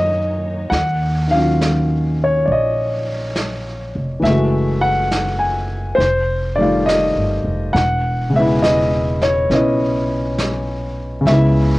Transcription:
0.00 0.68 F#2 medium
0.00 0.67 D#3 medium
0.00 0.72 D#3 medium
0.00 0.72 F#3 soft
0.00 0.71 G#3 soft
0.00 0.67 A#3 medium
0.00 0.72 C#4 medium
0.00 0.67 D#4 medium
0.00 0.72 D#4 soft
0.00 0.72 F#4 soft
0.00 0.67 C#5 medium
0.00 0.68 D#5 medium
0.00 0.70 F#5 medium
0.70 2.44 D#2 medium
0.70 1.27 F#5 medium
0.70 brush sweep soft
0.70 snare soft
1.28 4.22 D#3 soft
1.28 2.22 F5 medium
1.32 4.24 F#3 soft
1.32 4.26 C#4 soft
1.38 4.27 F4 soft
1.61 snare soft
1.61 hi-hat pedal soft
2.24 2.46 C#5 medium
2.45 3.92 A#1 medium
2.45 2.49 D5 medium
2.50 3.94 D#5 medium
2.50 brush sweep soft
3.36 snare soft
3.36 hi-hat pedal medium
3.95 4.22 F1 medium
4.20 5.94 F#1 medium
4.20 5.97 E3 soft
4.20 5.98 G#3 soft
4.20 4.84 E5 medium
4.25 6.00 A3 soft
4.25 brush sweep soft
4.25 snare soft
4.30 6.02 F#4 medium
4.81 5.42 F#5 medium
5.12 snare soft
5.12 hi-hat pedal soft
5.39 6.00 G#5 medium
5.95 7.11 F1 medium
5.95 6.58 C5 medium
6.00 brush sweep soft
6.00 snare soft
6.56 7.74 D#3 medium
6.56 7.74 G3 soft
6.56 6.86 D5 medium
6.60 7.75 A3 soft
6.60 7.76 F4 medium
6.86 7.77 D#5 medium
6.86 snare soft
6.86 hi-hat pedal soft
7.16 7.43 G1 medium
7.44 7.72 F1 medium
7.73 9.46 E1 medium
7.73 8.29 F#5 medium
7.73 brush sweep soft
7.73 snare soft
8.30 11.19 C#3 soft
8.30 11.23 G#3 soft
8.36 9.49 B3 soft
8.36 8.64 E5 medium
8.40 9.51 E4 medium
8.63 9.18 D#5 medium
8.63 snare soft
8.63 hi-hat pedal medium
9.22 9.51 C#5 medium
9.22 snare soft
9.50 11.21 B1 medium
9.50 11.26 B3 soft
9.50 11.26 C#4 soft
9.50 11.27 E4 soft
9.50 10.95 D#5 medium
9.50 brush sweep soft
9.50 snare soft
10.38 snare soft
10.38 hi-hat pedal medium
11.21 11.78 C#3 medium
11.21 11.78 G#3 soft
11.26 11.78 C#2 medium
11.26 11.78 B3 soft
11.26 11.78 E5 medium
11.26 brush sweep soft
11.26 snare soft
11.32 11.78 E4 medium

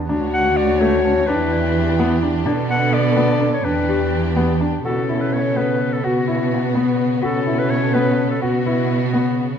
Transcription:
0.00 0.11 E2 medium
0.09 1.29 D2 medium
0.09 1.27 D3 medium
0.09 0.40 D4 medium
0.09 1.27 F#4 medium
0.09 1.24 F#4 loud
0.09 1.27 C#5 medium
0.33 0.58 F#5 loud
0.57 0.81 D5 medium
0.79 0.96 A3 medium
0.79 1.28 C#5 medium
1.04 1.20 C#4 medium
1.04 1.48 A5 medium
1.27 2.48 E2 medium
1.27 2.44 E3 medium
1.27 2.45 D4 medium
1.27 1.59 D4 medium
1.27 2.42 E4 loud
1.27 2.45 G4 medium
1.27 2.22 B4 medium
1.52 2.45 D5 medium
1.99 2.14 B3 medium
2.23 2.38 D4 medium
2.46 3.65 B2 medium
2.46 3.63 D3 medium
2.46 3.63 B3 medium
2.46 2.76 D4 medium
2.46 3.60 D4 medium
2.46 3.63 A4 medium
2.46 3.53 D5 medium
2.70 2.95 F#5 medium
2.92 3.83 A4 medium
2.92 3.52 D5 medium
3.17 3.32 B3 medium
3.40 3.56 D4 medium
3.40 3.84 B4 medium
3.53 3.66 C#5 medium
3.63 4.82 E2 medium
3.63 4.83 E3 medium
3.63 4.55 D4 medium
3.63 4.83 D4 medium
3.63 3.95 D4 medium
3.63 4.83 G4 medium
3.63 4.36 B4 medium
3.89 4.97 G4 medium
4.36 4.52 B3 medium
4.61 4.76 D4 medium
4.84 6.04 B2 medium
4.84 8.38 C#3 medium
4.84 9.59 B3 medium
4.84 6.05 C#4 loud
4.84 5.93 E4 soft
4.84 5.00 F#4 medium
4.84 5.22 A4 medium
4.84 6.03 A4 medium
5.09 5.39 E4 medium
5.21 5.35 B4 medium
5.33 5.58 C#5 medium
5.56 5.87 B3 medium
5.56 5.94 B4 medium
5.81 6.25 B4 soft
5.93 6.06 A4 medium
6.03 7.23 B2 medium
6.03 7.24 B3 medium
6.03 6.19 F#4 medium
6.03 6.99 F#4 medium
6.03 7.22 F#4 medium
6.28 6.58 E4 medium
6.75 7.05 B3 medium
7.22 8.41 B2 medium
7.22 8.42 C#4 loud
7.22 8.30 F#4 medium
7.22 7.38 F#4 medium
7.22 8.40 A4 medium
7.22 7.60 A4 medium
7.46 7.77 E4 medium
7.58 7.72 B4 medium
7.70 7.95 C#5 medium
7.94 8.25 B3 medium
7.94 8.30 B4 medium
8.30 8.41 A4 medium
8.41 9.59 B2 medium
8.41 9.59 C#3 medium
8.41 9.37 B3 medium
8.41 8.57 F#4 medium
8.41 9.59 F#4 medium
8.41 9.34 F#4 medium
8.66 8.97 E4 medium
8.66 9.59 B4 medium
9.13 9.44 B3 medium

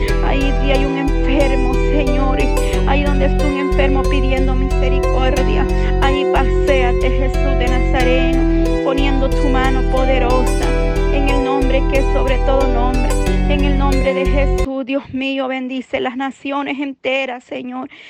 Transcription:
0.00 2.06 D4 medium
0.00 0.40 G4 medium
0.00 0.74 B4 medium
0.08 0.37 E1 loud
0.08 2.73 E3 medium
0.41 0.85 E1 loud
0.41 1.07 G4 soft
0.75 1.39 B4 medium
1.07 1.36 E1 medium
1.07 1.72 G4 soft
1.39 1.69 E1 loud
1.39 2.39 B4 medium
1.72 2.02 E1 medium
1.72 2.79 G4 medium
2.06 2.35 E1 medium
2.06 2.79 D4 medium
2.39 2.68 E1 medium
2.39 2.57 A4 medium
2.57 2.79 B4 medium
2.73 3.01 F#1 loud
2.73 5.35 F#3 medium
3.06 3.49 F#1 medium
3.06 3.71 F#4 medium
3.39 4.03 C5 medium
3.71 4.00 F#1 medium
3.71 4.36 F#4 soft
4.04 4.33 F#1 loud
4.04 5.02 C5 medium
4.37 4.66 F#1 medium
4.37 5.68 F#4 medium
4.71 4.99 F#1 medium
4.71 7.33 E4 medium
5.03 5.32 F#1 medium
5.03 6.01 C5 medium
5.36 5.65 F#1 loud
5.36 7.99 F#3 medium
5.69 6.13 F#1 medium
5.69 6.34 F#4 medium
6.02 6.66 C5 medium
6.35 6.64 F#1 loud
6.35 7.00 F#4 medium
6.67 6.97 F#1 loud
6.67 7.66 C5 medium
7.01 7.30 F#1 medium
7.01 8.06 F#4 soft
7.34 7.63 F#1 medium
7.34 9.96 E4 medium
7.66 7.95 F#1 medium
7.66 8.06 C5 medium
8.00 8.28 E1 loud
8.00 10.62 E3 medium
8.32 8.75 E1 medium
8.32 8.97 G4 medium
8.65 9.30 B4 medium
8.98 9.27 E1 medium
8.98 9.63 G4 soft
9.31 9.60 E1 loud
9.31 10.30 B4 medium
9.64 9.93 E1 medium
9.64 10.95 G4 soft
9.96 10.26 E1 medium
9.96 12.59 D4 medium
10.29 10.58 E1 medium
10.29 10.47 A4 medium
10.47 11.27 B4 soft
10.62 10.92 E1 loud
10.62 13.26 E3 medium
10.96 11.39 E1 loud
10.96 11.60 G4 medium
11.29 11.94 B4 medium
11.62 11.91 E1 medium
11.62 12.26 G4 medium
11.95 12.24 E1 loud
11.95 12.93 B4 medium
12.27 12.57 E1 medium
12.27 13.33 G4 medium
12.60 12.90 E1 medium
12.60 13.33 D4 medium
12.94 13.23 E1 loud
12.94 13.10 A4 medium
13.10 13.33 B4 medium
13.26 13.56 F#1 loud
13.26 14.65 F#3 medium
13.59 14.03 F#1 medium
13.59 14.25 F#4 soft
13.92 14.57 C5 medium
14.25 14.55 F#1 medium
14.25 14.65 F#4 medium
14.58 14.65 F#1 loud
14.58 14.65 C5 medium

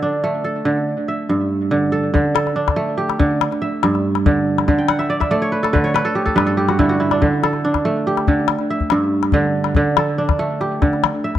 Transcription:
0.00 0.64 D3 medium
0.00 1.70 D4 medium
0.00 0.44 A4 medium
0.24 2.23 A3 medium
0.44 1.76 A4 medium
0.65 0.92 D3 medium
1.08 2.12 E5 medium
1.29 2.19 G2 medium
1.71 2.12 D3 medium
1.92 2.34 A4 medium
2.14 3.18 D3 medium
2.14 calabash thump medium
2.14 calabash click soft
2.35 3.66 A4 medium
2.35 calabash click medium
2.47 calabash click soft
2.56 4.24 D4 medium
2.68 calabash thump soft
2.68 calabash click soft
2.76 4.76 A3 medium
2.98 4.39 G4 medium
3.10 calabash click soft
3.19 3.46 D3 medium
3.19 calabash thump medium
3.41 calabash click medium
3.52 calabash click soft
3.62 4.65 E5 medium
3.83 4.73 G2 medium
3.83 calabash click medium
3.95 calabash click soft
4.15 calabash click soft
4.26 4.67 D3 medium
4.26 calabash thump medium
4.58 calabash click soft
4.68 5.72 D3 medium
4.68 calabash thump medium
4.68 calabash click soft
4.78 5.71 G5 medium
4.88 5.85 F#5 medium
4.88 calabash click medium
4.99 5.20 E5 medium
4.99 calabash click soft
5.10 5.31 D5 medium
5.20 6.24 E5 medium
5.20 calabash thump soft
5.20 calabash click soft
5.31 7.31 A3 medium
5.31 5.90 D5 medium
5.42 5.79 C#5 medium
5.52 5.73 B4 medium
5.63 6.04 A4 medium
5.63 calabash click soft
5.73 6.00 D3 medium
5.73 5.94 B4 medium
5.73 calabash thump medium
5.84 6.85 C#5 medium
5.94 6.35 B4 medium
5.94 calabash click medium
6.05 6.25 A4 medium
6.15 6.57 G4 medium
6.26 6.46 A4 medium
6.26 calabash thump soft
6.36 7.27 G2 medium
6.36 7.59 B4 medium
6.36 calabash click medium
6.47 7.43 A4 medium
6.47 calabash click soft
6.57 6.95 G4 medium
6.69 6.89 F#4 medium
6.69 calabash click soft
6.79 7.21 D3 medium
6.79 6.99 E4 medium
6.79 calabash thump medium
6.89 8.13 F#4 medium
7.00 8.57 E4 medium
7.11 7.64 D4 medium
7.11 calabash click soft
7.22 8.27 D3 medium
7.22 calabash thump medium
7.22 calabash click soft
7.43 8.75 A4 medium
7.43 calabash click medium
7.53 calabash click soft
7.65 9.33 D4 medium
7.74 calabash thump soft
7.74 calabash click soft
7.85 9.85 A3 medium
8.07 9.48 G4 medium
8.17 calabash click soft
8.28 8.54 D3 medium
8.28 calabash thump medium
8.48 calabash click medium
8.59 calabash click soft
8.70 9.74 E5 medium
8.80 calabash thump soft
8.90 9.81 G2 medium
8.90 calabash click medium
9.23 calabash click soft
9.32 9.75 D3 medium
9.32 calabash thump medium
9.64 calabash click soft
9.75 10.81 D3 medium
9.75 calabash thump medium
9.97 11.29 A4 medium
9.97 calabash click medium
10.18 11.38 D4 medium
10.29 calabash thump medium
10.29 calabash click medium
10.39 11.38 A3 medium
10.61 11.38 G4 medium
10.61 calabash click soft
10.82 11.09 D3 medium
10.82 calabash thump medium
10.82 calabash click soft
10.93 calabash click soft
11.04 calabash click medium
11.24 11.38 E5 medium

